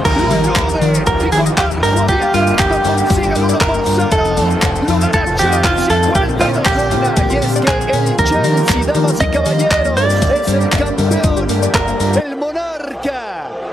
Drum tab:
CC |x---------------|----------------|----------------|----------------|
HH |x-o-x-o-x-o-x-o-|x-o-x-o-x-o-x-o-|x-o-x-o-x-o-x-o-|x-o-x-o-x-o-x-o-|
SH |xxxxxxxxxxxxxxxx|xxxxxxxxxxxxxxxx|xxxxxxxxxxxxxxxx|xxxxxxxxxxxxxxxx|
CP |----x-------x---|----x-------x---|----x-------x---|----x-------x---|
BD |o---o---o---o---|o---o---o---o---|o---o---o---o---|o---o---o---o---|

CC |----------------|----------------|
HH |x-o-x-o-x-o-x-o-|x-o-x-o-x-o-x-o-|
SH |xxxxxxxxxxxxxxxx|xxxxxxxxxxxxxxxx|
CP |----x-------x---|----x-------x---|
BD |o---o---o---o---|o---o---o---o---|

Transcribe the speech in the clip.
lo elude y con marco abierto consigue el 1 por 0. Lo gana Chelsea al 42. Y es que el Chelsea, damas y caballeros, es el campeón, el monarca